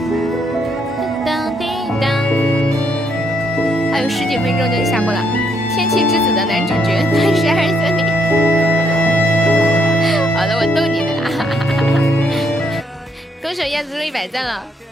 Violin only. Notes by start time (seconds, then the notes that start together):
Already playing: E5
1.87 C#5
2.71 D5
3.11 E5
3.95 G#5
4.15 F#5
4.36 F5
4.96 G#5
5.15 A5
5.35 B5
5.53 A5
6.50 F5
6.69 E5
10.99 D5
11.21 B4
11.40 C#5
12.21 D5
12.60 E5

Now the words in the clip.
当叮当，还有十几分钟就下播了。天气之子的男主角， 那是二兄弟。好了，我逗你的啦。恭喜燕子入一百钻了，